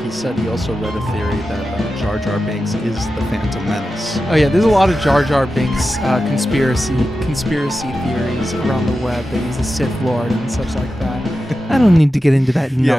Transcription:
Already playing: picked electric bass A1, distorted electric guitar A2 E3 A3, electric slide guitar F#4
0.14 ride
0.36 picked electric bass F1, distorted electric guitar F2 C3 F3, snare, ride
0.60 picked electric bass G#1, distorted electric guitar G#2 D#3 G#3, kick, ride
0.83 picked electric bass D1, distorted electric guitar D2 A2, electric slide guitar C6, snare
0.97 high tom
1.06 picked electric bass D1, distorted electric guitar D2 A2 D3, electric slide guitar A5, mid tom
1.20 electric slide guitar C6, floor tom
1.30 picked electric bass D1, distorted electric guitar D2 A2 D3, electric slide guitar A5, kick, snare, crash
1.40 electric slide guitar F5
1.54 electric slide guitar D5, ride
1.65 electric slide guitar F5
1.77 picked electric bass C2, distorted electric guitar C3 G3 C4, electric slide guitar D5, snare, ride
1.91 electric slide guitar C5
2.01 picked electric bass D1, distorted electric guitar D2 A2 D3, electric slide guitar D#5, kick, ride
2.24 picked electric bass G#1, distorted electric guitar G#2 D#3 G#3, snare, ride
2.51 ride
2.71 picked electric bass A1, distorted electric guitar A2 E3 A3, snare, ride
2.95 picked electric bass D1, distorted electric guitar D2 A2 D3, electric slide guitar C5 A5, kick, ride
3.19 picked electric bass D1, distorted electric guitar D2 A2, electric slide guitar C5 A5, kick, snare, ride
3.43 picked electric bass C2, distorted electric guitar C3 G3 C4, electric slide guitar A4 F5, kick, ride
3.66 picked electric bass A1, distorted electric guitar A2 E3 A3, electric slide guitar A4 F5, snare, ride
3.89 electric slide guitar F4 D5, ride
4.13 picked electric bass F1, distorted electric guitar F2 C3 F3, electric slide guitar F#4 D5, snare, ride
4.37 picked electric bass G#1, distorted electric guitar G#2 D#3 G#3, electric slide guitar D5, kick, ride
4.61 picked electric bass D1, distorted electric guitar D2 A2, snare, ride
4.85 picked electric bass D1, distorted electric guitar D2 A2 D3, kick, ride
5.09 picked electric bass D1, distorted electric guitar D2 A2 D3, kick, snare, ride
5.33 ride
5.56 picked electric bass C2, distorted electric guitar C3 G3 C4, snare, ride
5.68 electric slide guitar C6
5.79 picked electric bass D1, distorted electric guitar D2 A2 D3, electric slide guitar A5, kick, ride
5.89 electric slide guitar G#5
6.01 picked electric bass G#1, distorted electric guitar G#2 D#3 G#3, electric slide guitar G5, snare, ride
6.15 electric slide guitar F5
6.25 electric slide guitar D5, ride
6.38 electric slide guitar C5
6.49 picked electric bass A1, distorted electric guitar A2 E3 A3, electric slide guitar A4, snare, ride
6.73 picked electric bass D1, distorted electric guitar D2 A2 D3, electric slide guitar F#4, kick, ride
6.97 picked electric bass D1, distorted electric guitar D2 A2, kick, snare, ride
7.21 picked electric bass C2, distorted electric guitar C3 G3 C4, kick, ride
7.44 picked electric bass A1, distorted electric guitar A2 E3 A3, snare, ride
7.58 electric slide guitar C6
7.69 electric slide guitar A5, ride
7.81 electric slide guitar G5
7.91 picked electric bass F1, distorted electric guitar F2 C3 F3, electric slide guitar G5, snare
8.05 electric slide guitar F5, snare
8.15 electric slide guitar D5, snare
8.27 electric slide guitar C5, snare
8.38 electric slide guitar A4, snare
8.52 snare
8.62 picked electric bass G1, distorted electric guitar G2 D3 G3, electric slide guitar F#4, snare
8.77 snare
8.87 picked electric bass D1, distorted electric guitar D2 A2 D3, kick, snare, crash
9.11 ride
9.34 picked electric bass C2, distorted electric guitar C3 G3 C4, snare, ride
9.58 picked electric bass D1, distorted electric guitar D2 A2 D3, kick, ride
9.81 picked electric bass G#1, distorted electric guitar G#2 D#3 G#3, snare, ride
10.07 ride
10.29 picked electric bass A1, distorted electric guitar A2 E3 A3, snare, ride
10.53 picked electric bass D1, distorted electric guitar D2 A2 D3, kick, ride
10.77 picked electric bass D1, distorted electric guitar D2 A2, kick, snare, ride
11.01 picked electric bass C2, distorted electric guitar C3 G3 C4, kick, ride
11.24 picked electric bass A1, distorted electric guitar A2 E3 A3, snare, ride
11.49 ride
11.71 picked electric bass F1, distorted electric guitar F2 C3 F3, snare, ride
11.95 distorted electric guitar G#2

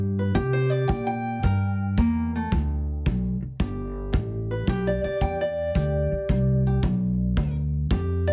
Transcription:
Already playing: upright bass G2, steel-string acoustic guitar G3 G4
0.19 steel-string acoustic guitar B4
0.35 upright bass C3, steel-string acoustic guitar C4 G4, kick
0.53 steel-string acoustic guitar C5
0.70 steel-string acoustic guitar D5
0.88 upright bass A#2, steel-string acoustic guitar E4 G5, kick
1.07 steel-string acoustic guitar G5
1.43 steel-string acoustic guitar G2 A#4, upright bass G2, kick
1.98 upright bass E2, steel-string acoustic guitar A#3, kick
2.36 steel-string acoustic guitar A3
2.52 upright bass D2, steel-string acoustic guitar G2, kick
3.06 upright bass B1, steel-string acoustic guitar G3, kick
3.42 muted upright bass stroke
3.60 upright bass G1, steel-string acoustic guitar D3 G4, kick
4.13 upright bass A1, steel-string acoustic guitar G3, kick
4.51 steel-string acoustic guitar B4
4.67 upright bass B1, steel-string acoustic guitar G2 G4, kick
4.87 steel-string acoustic guitar D5
5.04 steel-string acoustic guitar D5, muted upright bass stroke
5.21 upright bass E2, steel-string acoustic guitar G3 G5, kick
5.41 steel-string acoustic guitar D5
5.75 upright bass D2, steel-string acoustic guitar D3 G4, kick
6.12 muted upright bass stroke
6.29 upright bass C2, steel-string acoustic guitar G3, kick
6.67 steel-string acoustic guitar G4
6.83 upright bass B1, steel-string acoustic guitar G2, kick
7.37 upright bass D2, steel-string acoustic guitar G3, kick
7.91 upright bass F2, steel-string acoustic guitar D3 G4, kick
8.27 steel-string acoustic guitar D5

